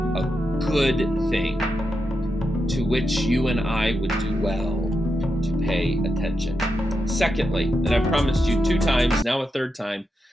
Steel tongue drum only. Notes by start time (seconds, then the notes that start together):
0.05 B3
0.36 E3
0.54 D4
0.67 E3
0.85 E4
0.98 G3
1.61 A3
2.41 E3
2.54 B3
2.86 E3
3.04 D4
3.17 E3
3.36 E4
3.48 G3
4.11 A3
4.92 E3
5.05 B3
5.36 E3
5.54 D4
5.67 E3
5.85 E4
5.98 G3
6.61 A3
7.11 B3
7.42 E3
7.55 E4
7.73 B3
7.87 E3
8.04 D4
8.17 E3
8.35 E4
8.49 G3
9.11 A3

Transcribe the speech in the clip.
a good thing to which you and I would do well to pay attention. Secondly, and I've promised you two times, now a third time,